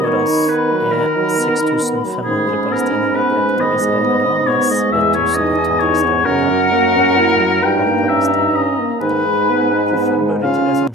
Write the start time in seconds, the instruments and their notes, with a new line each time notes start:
Already playing: bassoon D#3, clarinet D#4, flute B5
0.05 french horn B3, oboe C#5
0.28 french horn D#4
0.48 french horn B3, oboe B4
0.73 french horn F#3
0.92 french horn D#3, oboe A#4
1.16 french horn F#3
1.38 french horn B3
1.59 french horn D#4
1.82 french horn B3
2.05 french horn F#3
2.24 bassoon G#2, french horn D#3, clarinet C#4, oboe G#4
2.48 french horn G#3
2.71 french horn B3, oboe A#4
2.93 french horn D#4
3.15 french horn B3, oboe B4
3.37 french horn G#3
3.57 french horn D#3, clarinet B3, oboe D#5
3.81 french horn G#3
4.03 french horn B3
4.25 french horn D#4
4.47 french horn B3, oboe C#5
4.70 french horn G#3, oboe D#5
4.92 bassoon E2, french horn G#3, oboe E5, flute G#5
5.14 french horn B3, oboe C#5
5.35 french horn D#4, oboe D#5
5.60 french horn E4
5.80 french horn D#4, oboe C#5
6.05 french horn B3
6.25 bassoon F#2, french horn C#3, clarinet C#4, oboe A#4, flute F#5
6.50 french horn F#3
6.71 french horn A#3, clarinet F#4
6.96 french horn C#4
7.17 french horn A#3, clarinet E4
7.40 french horn F#3
7.62 bassoon G2, french horn G3, clarinet D#4, oboe G5, flute A#5
7.86 french horn A#3
8.08 french horn C#4, oboe E5
8.32 french horn D#4
8.55 french horn C#4, oboe D#5
8.79 french horn A#3
9.00 bassoon G#2, french horn D#3, clarinet D#4, oboe B4, flute G#5
9.26 french horn G#3
9.50 french horn B3
9.73 french horn D#4
9.96 french horn B3
10.20 french horn G#3
10.43 bassoon C#3, french horn C#4, clarinet F4, oboe F5, flute G#5